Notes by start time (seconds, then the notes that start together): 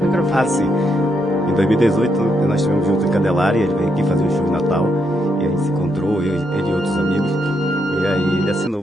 Already playing: D3 G3 C4 D4 F4 A#4
5.83 F6
6.36 C4
6.41 A#4
6.49 F4
6.69 G3